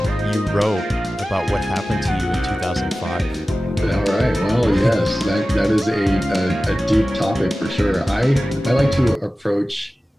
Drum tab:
HH |xxxxx-xxx-xxxxxx|xxxxx-xxx-xxxxxx|xxxxx-xxx-xxxxxx|xxxxxxxxxxxxxxxx|
SD |----oo-o----o---|----oo-o----o---|----oo-o----o---|----oo-ooo------|
T1 |----------------|----------------|----------------|-----------o----|
T2 |----------------|----------------|----------------|------------o---|
FT |----------------|----------------|----------------|--------------oo|
BD |o-----o---o---o-|o-----o-o-oo-o--|o-----o---o---o-|o-----o-o-------|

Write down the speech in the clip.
you wrote about what happened to you in 2005. All right. Well, yes, that that is a, a, a deep topic for sure. I I like to approach